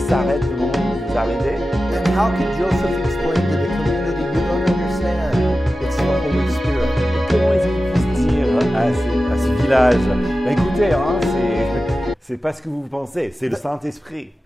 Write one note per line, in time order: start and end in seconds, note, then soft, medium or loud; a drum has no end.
0.07 0.48 F#1 loud
0.07 0.25 F#3 medium
0.07 0.25 G#3 medium
0.07 0.26 C#4 medium
0.07 0.25 F4 medium
0.07 5.29 G#4 medium
0.07 0.23 A#4 medium
0.07 5.29 F5 medium
0.07 12.14 G#5 medium
0.07 5.29 A#5 medium
0.07 cajon bass medium
0.25 0.59 C#4 soft
0.25 0.58 F4 soft
0.25 0.56 A#4 medium
0.42 cajon bass medium
0.58 0.97 F1 medium
0.58 0.75 C#4 soft
0.58 0.75 F4 medium
0.58 0.74 A#4 medium
0.74 0.91 F#3 medium
0.74 0.92 G#3 medium
0.74 0.92 C#4 medium
0.74 0.92 F4 medium
0.74 0.90 A#4 medium
0.74 cajon slap loud
0.91 1.07 C#4 soft
0.91 1.08 F4 soft
0.91 1.07 A#4 soft
1.07 1.34 G#1 loud
1.07 1.24 G#3 medium
1.07 1.24 C#4 medium
1.07 1.25 F4 medium
1.07 1.23 A#4 medium
1.07 cajon slap soft
1.24 1.58 C#4 soft
1.24 1.57 F4 medium
1.24 1.55 A#4 medium
1.39 1.66 F#1 loud
1.39 cajon bass medium
1.39 cajon slap soft
1.56 1.71 C#4 soft
1.56 1.73 F4 medium
1.56 1.73 A#4 medium
1.72 1.99 A#1 medium
1.72 1.89 G#3 medium
1.72 1.89 C#4 medium
1.72 1.89 F4 medium
1.72 1.87 A#4 medium
1.72 cajon bass medium
1.88 2.04 C#4 soft
1.88 2.05 F4 soft
1.88 2.05 A#4 medium
2.04 2.32 A#1 medium
2.04 2.38 F#3 medium
2.04 2.36 G#3 medium
2.04 2.38 C#4 medium
2.04 2.39 F4 medium
2.04 2.39 A#4 medium
2.04 cajon slap loud
2.38 2.65 F1 loud
2.38 2.69 G#3 medium
2.38 2.70 C#4 medium
2.38 2.71 F4 medium
2.38 2.71 A#4 medium
2.38 cajon slap soft
2.70 3.24 F#1 loud
2.70 2.87 F#3 medium
2.70 2.87 G#3 medium
2.70 2.88 C#4 medium
2.70 2.87 F4 medium
2.70 2.85 A#4 medium
2.70 cajon bass loud
2.86 3.21 C#4 soft
2.86 3.20 F4 soft
2.86 3.18 A#4 medium
3.04 cajon bass medium
3.19 3.35 C#4 soft
3.19 3.36 F4 medium
3.19 3.36 A#4 medium
3.35 3.63 F#2 medium
3.35 3.52 F#3 medium
3.35 3.52 G#3 medium
3.35 3.53 C#4 medium
3.35 3.52 F4 medium
3.35 3.50 A#4 medium
3.35 cajon slap loud
3.51 3.67 C#4 soft
3.51 3.68 F4 soft
3.51 3.68 A#4 soft
3.67 4.22 F#1 medium
3.67 3.85 G#3 medium
3.67 3.85 C#4 medium
3.67 3.84 F4 medium
3.67 3.83 A#4 medium
3.67 cajon slap soft
3.84 4.18 C#4 medium
3.84 4.16 F4 medium
3.84 4.15 A#4 medium
3.84 cajon bass medium
4.02 cajon slap soft
4.16 4.33 C#4 soft
4.16 4.34 F4 medium
4.16 4.34 A#4 medium
4.33 4.61 G#1 medium
4.33 4.50 G#3 medium
4.33 4.51 C#4 medium
4.33 4.50 F4 medium
4.33 4.48 A#4 medium
4.33 cajon bass medium
4.50 4.66 C#4 soft
4.50 4.67 F4 soft
4.50 4.67 A#4 medium
4.66 4.94 F#1 medium
4.66 5.00 F#3 medium
4.66 4.99 G#3 medium
4.66 5.00 C#4 medium
4.66 5.01 F4 medium
4.66 5.01 A#4 medium
4.66 cajon slap loud
5.00 5.27 B1 medium
5.00 5.33 G#3 medium
5.00 5.33 C#4 medium
5.00 5.34 F4 medium
5.00 5.35 A#4 medium
5.00 cajon slap soft
5.33 5.73 C#2 loud
5.33 5.49 C#3 medium
5.33 5.50 F#3 medium
5.33 5.50 C#4 medium
5.33 5.49 D#4 medium
5.33 7.94 B4 medium
5.33 5.47 B4 medium
5.33 7.94 D#5 medium
5.33 7.94 C#6 medium
5.33 cajon bass loud
5.48 5.83 C#4 soft
5.48 5.82 D#4 medium
5.48 5.80 B4 medium
5.66 cajon bass medium
5.81 6.21 B1 medium
5.81 5.98 C#4 soft
5.81 5.98 D#4 medium
5.81 5.98 B4 medium
5.98 6.15 C#3 medium
5.98 6.15 F#3 medium
5.98 6.16 C#4 medium
5.98 6.14 D#4 medium
5.98 6.13 B4 medium
5.98 cajon slap loud
6.14 6.31 C#4 soft
6.14 6.32 D#4 soft
6.14 6.31 B4 soft
6.30 6.58 C#2 loud
6.30 6.47 F#3 medium
6.30 6.48 C#4 medium
6.30 6.48 D#4 medium
6.30 6.46 B4 medium
6.30 cajon slap soft
6.47 6.82 C#4 soft
6.47 6.81 D#4 medium
6.47 6.79 B4 medium
6.64 6.98 B1 loud
6.64 cajon bass medium
6.64 cajon slap soft
6.80 6.97 C#4 soft
6.80 6.98 D#4 medium
6.80 6.97 B4 medium
6.97 7.23 D#2 medium
6.97 7.13 F#3 medium
6.97 7.14 C#4 medium
6.97 7.14 D#4 medium
6.97 7.12 B4 medium
6.97 cajon bass medium
7.13 7.30 C#4 medium
7.13 7.30 D#4 medium
7.13 7.30 B4 medium
7.29 7.56 D#2 loud
7.29 7.62 C#3 medium
7.29 7.61 F#3 medium
7.29 7.62 C#4 loud
7.29 7.63 D#4 medium
7.29 7.64 B4 loud
7.29 cajon slap loud
7.62 7.89 A#1 medium
7.62 7.94 F#3 medium
7.62 7.96 C#4 medium
7.62 7.96 D#4 medium
7.62 7.96 B4 medium
7.62 cajon slap soft
7.94 8.48 B1 loud
7.94 8.11 B2 medium
7.94 8.12 F#3 medium
7.94 8.12 B3 medium
7.94 8.12 D4 medium
7.94 8.11 G#4 medium
7.94 12.14 G#4 medium
7.94 8.09 B4 medium
7.94 10.56 D5 medium
7.94 10.56 B5 medium
7.94 cajon bass loud
8.11 8.46 B3 soft
8.11 8.45 D4 medium
8.11 8.44 G#4 medium
8.11 8.43 B4 medium
8.11 cajon slap soft
8.29 cajon bass loud
8.44 8.61 B3 soft
8.44 8.61 D4 medium
8.44 8.61 G#4 medium
8.44 8.61 B4 medium
8.61 8.77 B2 medium
8.61 8.96 B2 medium
8.61 8.78 F#3 medium
8.61 8.78 B3 medium
8.61 8.78 D4 medium
8.61 8.77 G#4 medium
8.61 8.76 B4 medium
8.61 cajon slap loud
8.77 8.91 B3 soft
8.77 8.93 D4 soft
8.77 8.94 G#4 medium
8.77 8.94 B4 medium
8.92 9.20 B1 loud
8.92 9.09 B3 medium
8.92 9.10 D4 medium
8.92 9.10 G#4 medium
8.92 9.08 B4 medium
8.92 cajon slap soft
9.09 9.44 B3 soft
9.09 9.42 D4 soft
9.09 9.41 G#4 medium
9.09 9.39 B4 medium
9.27 9.53 C#2 medium
9.27 cajon slap soft
9.41 9.58 D4 soft
9.41 9.58 G#4 medium
9.41 9.58 B4 medium
9.45 9.56 B3 soft
9.57 9.66 B1 soft
9.57 9.75 B3 medium
9.57 9.75 D4 medium
9.57 9.74 G#4 medium
9.57 9.73 B4 medium
9.57 cajon bass medium
9.74 9.89 B1 medium
9.74 9.91 B3 soft
9.74 9.91 D4 soft
9.74 9.92 G#4 medium
9.74 9.91 B4 medium
9.92 10.18 A#1 medium
9.92 10.25 F#3 medium
9.92 10.22 B3 medium
9.92 10.24 D4 medium
9.92 10.25 G#4 medium
9.92 10.26 B4 medium
9.92 cajon slap loud
10.23 10.38 F1 medium
10.23 10.56 B3 medium
10.23 10.57 D4 medium
10.23 10.58 G#4 medium
10.23 cajon slap soft
10.28 10.58 B4 medium
10.56 10.97 F#1 loud
10.56 10.73 F#3 medium
10.56 10.73 G#3 medium
10.56 10.74 C#4 medium
10.56 10.73 F4 medium
10.56 10.71 A#4 medium
10.56 12.14 F5 medium
10.56 12.14 A#5 medium
10.56 cajon bass loud
10.72 11.07 C#4 soft
10.72 11.06 F4 medium
10.72 11.04 A#4 soft
10.91 cajon bass medium
11.05 11.46 F1 medium
11.05 11.22 C#4 soft
11.05 11.23 F4 soft
11.05 11.22 A#4 soft
11.22 11.55 F#3 medium
11.22 11.53 G#3 medium
11.22 11.54 C#4 medium
11.22 11.55 F4 medium
11.22 11.57 A#4 medium
11.22 cajon slap loud
11.54 11.82 G#1 medium
11.54 11.71 G#3 medium
11.54 11.72 C#4 medium
11.54 11.70 F4 medium
11.54 11.68 A#4 medium
11.54 cajon slap soft
11.70 12.04 F4 medium
11.70 12.02 A#4 medium
11.74 12.06 C#4 soft
11.88 12.14 F#1 loud
11.88 cajon bass medium
11.88 cajon slap soft
12.03 12.14 C#4 soft
12.03 12.14 F4 medium
12.03 12.14 A#4 medium